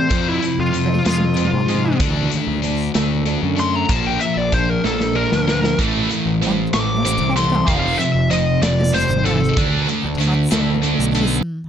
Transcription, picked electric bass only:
0.10 0.38 F2 medium
0.59 1.00 F2 medium
1.07 1.48 F2 medium
1.53 1.94 G#2 medium
2.00 2.27 D2 medium
2.47 2.89 D2 medium
2.95 3.36 D2 medium
3.43 3.84 F#2 medium
3.90 4.17 A#1 medium
4.37 4.78 A#1 medium
4.84 5.26 A#1 medium
5.33 5.73 D2 medium
5.79 6.07 A1 medium
6.26 6.67 A1 medium
6.74 7.15 A1 medium
7.21 7.62 C2 medium
7.68 7.95 F1 medium
8.15 8.56 F1 medium
8.62 9.03 F1 loud
9.09 9.51 G#1 loud
9.57 9.85 D2 medium
10.05 10.46 D2 medium
10.52 10.93 D2 loud
10.99 11.41 B1 medium

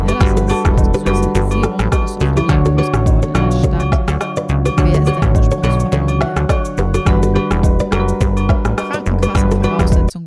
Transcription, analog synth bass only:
0.00 0.13 F#1 medium
0.21 0.53 G1 loud
0.65 0.95 E1 medium
1.06 1.27 F#1 loud
1.35 1.67 G1 loud
1.79 1.89 A1 medium
2.21 2.42 C#2 medium
2.49 2.82 D2 loud
2.94 3.24 A1 medium
3.35 3.65 B1 medium
3.63 3.96 C#2 medium
4.08 4.17 D2 medium
4.49 4.70 C#2 medium
4.78 5.10 D2 loud
5.22 5.53 A1 loud
5.64 5.84 B1 medium
5.92 6.25 C#2 medium
6.36 6.46 D2 medium
6.78 6.99 F#1 medium
7.06 7.39 G1 loud
7.51 7.81 E1 medium
7.92 8.13 F#1 loud
8.21 8.53 G1 medium
8.65 8.74 A1 medium
9.06 9.27 F#1 medium
9.35 9.67 G1 loud
9.79 10.10 E1 medium

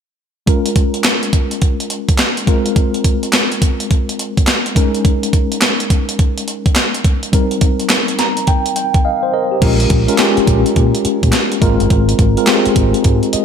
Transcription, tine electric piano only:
0.46 2.43 G#3 medium
0.46 2.43 C#4 medium
0.46 2.44 F4 medium
0.46 2.44 A#4 medium
2.46 4.71 G#3 medium
2.46 4.72 C4 medium
2.46 4.72 F4 medium
2.46 4.73 A#4 medium
4.75 7.00 G#3 medium
4.75 7.01 C#4 medium
4.75 7.01 D#4 medium
4.75 7.01 A#4 medium
7.32 9.57 G3 medium
7.32 9.58 C4 medium
7.32 9.58 D#4 medium
7.32 9.02 A#4 medium
8.19 8.46 A#5 medium
8.48 8.74 G5 medium
8.76 9.03 G5 medium
9.05 9.22 D#5 medium
9.05 9.31 F5 medium
9.23 9.33 C5 medium
9.33 9.51 A#4 medium
9.33 9.60 D#5 medium
9.52 9.79 G4 medium
9.61 10.06 G#3 medium
9.61 10.06 C#4 medium
9.61 10.06 F4 medium
9.61 10.06 A#4 medium
10.08 10.17 G#3 medium
10.08 10.18 C#4 medium
10.08 10.18 F4 medium
10.08 10.19 A#4 medium
10.18 11.29 G#3 medium
10.18 11.29 C#4 medium
10.18 11.29 F4 medium
10.18 11.29 G4 medium
11.61 12.32 G#3 medium
11.61 11.70 A#3 medium
11.61 12.33 F4 medium
11.61 12.33 A#4 medium
11.68 12.36 C4 medium
12.37 12.46 G#3 medium
12.37 12.46 C4 medium
12.37 12.47 F4 medium
12.37 12.47 A#4 medium
12.47 13.44 G#3 medium
12.47 13.44 C4 medium
12.47 13.44 F4 medium
12.47 12.56 G4 medium
12.55 13.44 G#4 medium
13.34 13.44 D#5 medium

